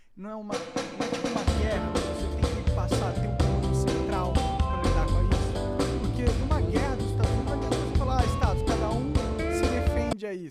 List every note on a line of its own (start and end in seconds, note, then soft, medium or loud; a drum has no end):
0.53 snare soft
0.76 snare medium
1.00 snare medium
1.12 snare medium
1.24 snare medium
1.36 snare medium
1.47 1.66 D2 loud
1.47 1.65 A3 medium
1.47 1.65 D4 medium
1.47 1.65 F4 medium
1.47 1.65 A4 medium
1.47 kick loud
1.47 snare loud
1.47 crash medium
1.47 tambourine medium
1.70 1.90 D2 medium
1.70 2.39 A3 medium
1.70 2.40 D4 medium
1.70 2.40 F4 medium
1.70 1.78 G#4 medium
1.70 closed hi-hat medium
1.70 tambourine medium
1.78 2.43 A4 medium
1.95 2.14 E2 medium
1.95 2.10 F4 medium
1.95 2.10 A4 medium
1.95 2.11 D5 loud
1.95 snare loud
1.95 closed hi-hat medium
1.95 tambourine medium
2.19 2.43 D2 medium
2.19 closed hi-hat medium
2.19 tambourine soft
2.31 closed hi-hat soft
2.43 2.61 A1 medium
2.43 kick medium
2.43 snare loud
2.43 closed hi-hat loud
2.43 tambourine medium
2.67 2.86 A1 medium
2.67 2.91 B4 soft
2.67 2.91 D5 medium
2.67 kick medium
2.67 closed hi-hat medium
2.67 tambourine soft
2.91 3.11 A#1 medium
2.91 3.06 F4 medium
2.91 3.06 A4 medium
2.91 3.07 D5 medium
2.91 3.15 E5 medium
2.91 3.15 G5 medium
2.91 snare loud
2.91 closed hi-hat medium
2.91 tambourine medium
3.15 3.35 B1 medium
3.15 3.62 D5 soft
3.15 3.62 F5 medium
3.15 closed hi-hat medium
3.15 tambourine medium
3.39 3.58 C2 loud
3.39 3.56 G3 medium
3.39 3.57 C4 medium
3.39 3.57 E4 medium
3.39 3.57 G4 medium
3.39 kick loud
3.39 snare loud
3.39 closed hi-hat medium
3.39 tambourine medium
3.62 3.83 C2 medium
3.62 4.31 G3 medium
3.62 4.31 C4 medium
3.62 4.31 E4 medium
3.62 4.31 G4 medium
3.62 closed hi-hat medium
3.62 tambourine medium
3.87 4.07 D2 medium
3.87 4.02 E4 medium
3.87 4.02 G4 medium
3.87 4.03 C5 medium
3.87 snare loud
3.87 closed hi-hat medium
3.87 tambourine loud
4.12 4.31 C2 medium
4.12 4.35 E4 medium
4.12 closed hi-hat medium
4.12 tambourine soft
4.24 closed hi-hat medium
4.35 4.54 G1 medium
4.35 4.59 G4 medium
4.35 kick medium
4.35 snare loud
4.35 closed hi-hat loud
4.35 tambourine medium
4.48 closed hi-hat soft
4.59 4.78 G1 medium
4.59 5.28 C5 medium
4.59 4.71 E5 medium
4.59 kick medium
4.59 closed hi-hat medium
4.59 tambourine soft
4.70 4.82 G5 medium
4.82 5.03 F1 medium
4.82 4.98 E4 medium
4.82 4.98 G4 medium
4.82 5.06 B4 medium
4.82 4.98 C5 medium
4.82 5.06 D5 medium
4.82 5.28 C6 medium
4.82 snare loud
4.82 closed hi-hat loud
4.82 tambourine medium
5.07 5.27 F#1 medium
5.07 5.53 A4 soft
5.07 5.53 C5 medium
5.07 closed hi-hat medium
5.07 tambourine medium
5.30 5.50 G1 medium
5.30 5.48 G3 medium
5.30 5.48 B3 medium
5.30 5.48 D4 medium
5.30 5.49 G4 medium
5.30 kick medium
5.30 snare loud
5.30 closed hi-hat medium
5.30 tambourine medium
5.54 5.74 G1 medium
5.54 6.23 G3 medium
5.54 6.23 B3 medium
5.54 6.23 D4 medium
5.54 6.23 E4 medium
5.54 closed hi-hat medium
5.54 tambourine medium
5.79 5.98 B1 medium
5.79 5.94 D4 medium
5.79 5.94 G4 loud
5.79 5.94 B4 medium
5.79 snare loud
5.79 closed hi-hat medium
5.79 tambourine medium
6.03 6.22 A1 medium
6.03 closed hi-hat medium
6.03 tambourine medium
6.16 closed hi-hat medium
6.27 6.45 G1 medium
6.27 kick medium
6.27 snare loud
6.27 closed hi-hat medium
6.27 tambourine loud
6.50 6.70 G1 medium
6.50 6.75 F4 medium
6.50 6.74 A4 medium
6.50 kick medium
6.50 closed hi-hat medium
6.50 tambourine soft
6.75 6.94 G1 medium
6.75 6.89 D4 medium
6.75 6.90 G4 medium
6.75 6.98 G4 medium
6.75 6.98 B4 medium
6.75 6.90 B4 medium
6.75 snare loud
6.75 closed hi-hat medium
6.75 tambourine medium
6.99 7.18 G#1 medium
6.99 7.22 E4 soft
6.99 7.22 G4 medium
6.99 closed hi-hat medium
6.99 tambourine medium
7.23 7.42 A1 medium
7.23 7.40 A3 medium
7.23 7.40 C#4 medium
7.23 7.41 E4 medium
7.23 7.40 G4 medium
7.23 kick loud
7.23 snare loud
7.23 closed hi-hat loud
7.23 tambourine medium
7.46 7.71 A1 medium
7.46 8.14 A3 medium
7.46 8.15 C#4 medium
7.46 8.15 E4 medium
7.46 8.15 G4 medium
7.46 closed hi-hat medium
7.46 tambourine medium
7.60 snare soft
7.71 7.90 B1 medium
7.71 7.85 E4 medium
7.71 7.86 G4 medium
7.71 7.86 C#5 medium
7.71 snare loud
7.71 closed hi-hat medium
7.71 tambourine loud
7.95 8.14 A1 medium
7.95 kick medium
7.95 closed hi-hat medium
7.95 tambourine soft
8.19 8.37 E1 medium
8.19 8.42 C#5 medium
8.19 kick medium
8.19 snare loud
8.19 closed hi-hat medium
8.19 tambourine medium
8.43 8.62 E1 medium
8.43 8.67 A4 medium
8.43 kick loud
8.43 closed hi-hat medium
8.43 tambourine soft
8.67 8.85 C2 medium
8.67 8.81 E4 medium
8.67 9.13 G4 medium
8.67 8.82 G4 medium
8.67 8.90 C#5 medium
8.67 8.82 C#5 medium
8.67 8.90 E5 medium
8.67 snare loud
8.67 closed hi-hat medium
8.67 tambourine medium
8.91 9.09 C#2 medium
8.91 9.15 A4 medium
8.91 closed hi-hat medium
8.91 tambourine medium
9.15 9.33 D2 loud
9.15 9.83 A3 medium
9.15 9.83 D4 medium
9.15 9.83 F4 medium
9.15 9.83 A4 medium
9.15 kick loud
9.15 snare medium
9.15 closed hi-hat medium
9.15 tambourine medium
9.39 9.57 D2 medium
9.39 9.89 F4 loud
9.39 closed hi-hat medium
9.39 tambourine medium
9.63 9.81 E2 medium
9.63 9.77 F4 medium
9.63 9.77 A4 medium
9.63 9.78 D5 loud
9.63 snare loud
9.63 closed hi-hat medium
9.63 tambourine medium
9.87 10.11 D2 medium
9.87 10.11 D4 medium
9.87 kick medium
9.87 closed hi-hat medium
9.87 tambourine soft